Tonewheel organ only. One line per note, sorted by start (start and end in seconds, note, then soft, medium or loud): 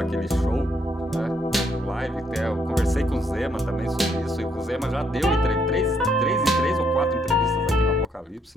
0.00 0.27 G3 medium
0.00 0.27 B3 medium
0.00 0.27 E4 medium
0.30 5.18 B3 medium
0.30 5.19 E4 medium
0.30 5.19 G4 medium
5.24 8.05 C4 medium
5.24 8.05 E4 medium
5.24 8.05 A5 medium